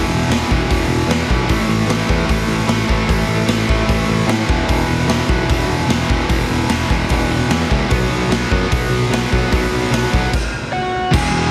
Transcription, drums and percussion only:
0.31 snare, open hi-hat
0.51 kick
0.71 kick, open hi-hat
1.11 snare, open hi-hat
1.30 kick
1.49 kick, open hi-hat
1.90 snare, open hi-hat
2.09 kick
2.29 kick, open hi-hat
2.69 snare, open hi-hat
2.89 kick
3.09 kick, open hi-hat
3.48 snare, open hi-hat
3.69 kick
3.89 kick, open hi-hat
4.29 snare, open hi-hat
4.49 kick
4.69 kick, open hi-hat
5.09 snare, open hi-hat
5.29 kick
5.49 kick, open hi-hat
5.90 snare, open hi-hat
6.10 kick
6.29 kick, open hi-hat
6.69 snare, open hi-hat
6.90 kick
7.09 kick, open hi-hat
7.50 snare, open hi-hat
7.71 kick
7.90 kick, open hi-hat
8.32 snare, open hi-hat
8.52 kick
8.72 kick, open hi-hat
9.13 snare, open hi-hat
9.33 kick
9.52 kick, open hi-hat
9.94 snare, open hi-hat
10.13 kick
10.34 kick, crash
11.14 kick, crash

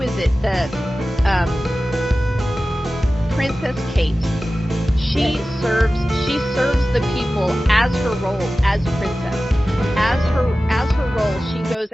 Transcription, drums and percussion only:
0.07 closed hi-hat
0.26 kick, closed hi-hat
0.54 closed hi-hat
0.72 cross-stick, closed hi-hat
1.01 open hi-hat
1.19 kick, closed hi-hat
1.46 closed hi-hat
1.65 cross-stick, closed hi-hat
1.92 closed hi-hat
2.11 kick, closed hi-hat
2.39 closed hi-hat
2.57 cross-stick, closed hi-hat
2.84 closed hi-hat
3.03 kick, closed hi-hat
3.31 closed hi-hat
3.49 cross-stick, closed hi-hat
3.77 closed hi-hat
3.96 kick, closed hi-hat
4.24 closed hi-hat
4.41 cross-stick, closed hi-hat
4.70 closed hi-hat
4.88 kick, closed hi-hat
5.17 closed hi-hat
5.35 cross-stick, closed hi-hat
5.62 closed hi-hat
5.80 kick, closed hi-hat
6.09 closed hi-hat
6.27 cross-stick, closed hi-hat
6.55 closed hi-hat
6.74 kick, closed hi-hat
7.02 closed hi-hat
7.20 cross-stick, closed hi-hat
7.47 closed hi-hat
7.66 kick, closed hi-hat
7.93 closed hi-hat
8.12 cross-stick, closed hi-hat
8.40 closed hi-hat
8.58 kick, closed hi-hat
8.86 closed hi-hat
9.05 cross-stick, closed hi-hat
9.32 closed hi-hat
9.51 kick, snare
9.67 snare
9.82 snare
9.98 snare
10.12 floor tom
10.28 floor tom
10.71 closed hi-hat
10.90 kick, cross-stick
11.18 cross-stick, closed hi-hat
11.65 closed hi-hat

